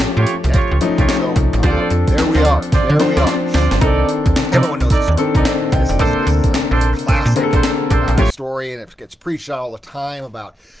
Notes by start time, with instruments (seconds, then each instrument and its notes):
Already playing: grand piano F3 A3 C#4 G4
0.00 snare, clap, closed hi-hat
0.16 fm bass A2, horn section F4 G4 C#5
0.27 closed hi-hat
0.44 fm bass C2, closed hi-hat
0.54 horn section F4 G4 C#5, kick, closed hi-hat
0.71 fm bass C#2
0.81 grand piano F3 A3 C#4 D#4, closed hi-hat
0.98 fm bass C2, horn section F4 G4 C#5, kick, closed hi-hat
1.09 snare, clap, closed hi-hat
1.36 fm bass C2, kick, closed hi-hat
1.53 fm bass A1, closed hi-hat
1.63 fm bass D2, grand piano F3 C4 D4 G4, horn section F4 C5 D5, kick, closed hi-hat
1.71 grand piano A4
1.90 fm bass F2, closed hi-hat
2.08 kick, closed hi-hat
2.18 fm bass D2, snare, clap, closed hi-hat
2.34 fm bass D2, horn section F4 C5 D5, snare
2.45 closed hi-hat
2.62 closed hi-hat
2.72 fm bass D3, horn section F4 C5 D5, kick, snare, closed hi-hat
2.90 fm bass D3
2.99 grand piano F3 C4 D4 C5, snare, closed hi-hat
3.16 fm bass D2, horn section F4 C5 D5, snare, closed hi-hat
3.27 snare, closed hi-hat
3.54 fm bass D2, horn section F4 C5 D5, snare, closed hi-hat
3.71 fm bass G1, snare, closed hi-hat
3.81 fm bass C2, grand piano D#3 C4 D4 A4, horn section D#4 A4 D5, kick, closed hi-hat
4.09 closed hi-hat
4.26 fm bass D#2, kick, closed hi-hat
4.36 fm bass C3, snare, clap, closed hi-hat
4.53 fm bass C3, horn section D#4 A4 D5
4.63 closed hi-hat
4.80 fm bass C2, closed hi-hat
4.90 horn section D#4 A4 D5, kick, closed hi-hat
5.08 fm bass D#2
5.17 grand piano D#3 C4 D4 A4, closed hi-hat
5.34 fm bass C2, horn section D#4 A4 D5, kick, closed hi-hat
5.45 grand piano C5 D#5, snare, clap, closed hi-hat
5.72 fm bass C2, grand piano D#5 G5, kick, closed hi-hat
5.89 fm bass F1, grand piano D5, closed hi-hat
5.99 fm bass A#1, grand piano C3 A#3 C4 A4, horn section D4 A4 C5, kick, closed hi-hat
6.06 grand piano D3
6.27 fm bass D2, closed hi-hat
6.44 kick, closed hi-hat
6.54 fm bass A#1, snare, clap, closed hi-hat
6.71 fm bass A#1, horn section D4 A4 C5
6.81 closed hi-hat
6.99 closed hi-hat
7.08 fm bass A#2, horn section D4 A4 C5, kick, closed hi-hat
7.26 fm bass A#2
7.36 grand piano D3 A#3 C4 G#4, closed hi-hat
7.43 grand piano A4
7.53 fm bass A#1, horn section D4 A4 C5, kick, closed hi-hat
7.63 snare, clap, closed hi-hat
7.90 fm bass A#1, horn section D4 A4 C5, kick, closed hi-hat
8.08 fm bass A#1, closed hi-hat
8.17 fm bass A1, grand piano F3 A3 C#4 G4, horn section F4 G4 C#5, kick, closed hi-hat